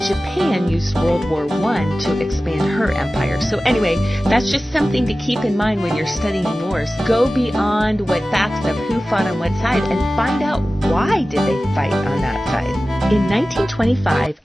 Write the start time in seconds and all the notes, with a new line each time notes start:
Already playing: D4 G4 D5 G5
0.00 B3
0.12 D2 D3 G4
0.27 B3
0.39 D3 G3 B3 G4 D5 G5
0.54 B3
0.67 G1 G2
0.94 D3 G3 B3 D4 G4 D5
1.09 A4
1.22 D2 D3 B4
1.36 G4
1.48 D3 G3 B3 D4 G4 D5
1.63 A4
1.76 G1 G2 B4
1.91 G4
2.03 D3 G3 B3 D4 G4
2.17 B3 G4
2.31 D2 D3
2.47 G4
2.58 D3 G3 B3 D4 G4
2.74 A4
2.86 D2 D3 D5
3.01 E5
3.13 C2 D3 A3 D4 F#4 D5
3.41 B1 A2 E5
3.68 A1 D3 A3 D4 F#4 D5
3.83 D4 F#4
3.96 G1 G2
4.24 D3 G3 B3 D4 G4
4.37 B3 G4
4.51 B1 D3
4.78 C2 D3 G3 B3 D4 G4
5.06 D2 D3
5.34 D3 A3 D4 F#4
5.49 D4 F#4
5.61 A1 A2
5.76 F4
5.89 D3 A3 D4 F#4
6.03 A4
6.16 D2 D3 D5
6.30 E5
6.42 D3 A3 D4 F#4 D5
6.71 A1 A2 E5
6.97 D3 A3 D4 F#4 D5
7.12 D4 F#4
7.25 D2 D3
7.52 D3 A3 D4 F#4
7.66 D4 F#4
7.80 A1 A2
8.07 D3 A3 D4 F#4 D5
8.21 B4
8.34 D2 D3 A4
8.49 E4
8.62 D3 A3 D4 F#4 D5
8.76 D4 F#4 B4
8.91 A1 A2 A4
9.05 E4
9.18 D3 A3 D4 F#4 D5
9.31 D4 F#4 B4
9.45 G1 G2 A4
9.60 E4
9.72 D3 G3 B3 D4 G4 D5 G5
9.86 B3 G4
10.00 D2 D3
10.26 D3 G3 B3 D4 G4 D5 G5
10.54 G1 G2
10.81 D3 G3 B3 D4 G4 D5 G5
11.09 D2 D3
11.35 D3 G3 B3 D4 G4 D5 G5
11.49 B3 G4 B4
11.63 G1 G2 A4
11.77 E4
11.90 D3 G3 B3 D4 G4 D5 G5
12.04 B4
12.17 A1 A2 A4
12.33 E4
12.46 B1 B2 G3 B3 D4 G4 D5 G5
12.60 B4
12.73 C2 C3 A4
12.88 E4
13.00 E3 G3 C4 E4 C5 G5
13.28 B1 B2
13.55 A1 A2 G3 C4 E4 C5 G5
13.82 G1 G2
14.09 D3 G3 B3 D4 G4 B4 D5 G5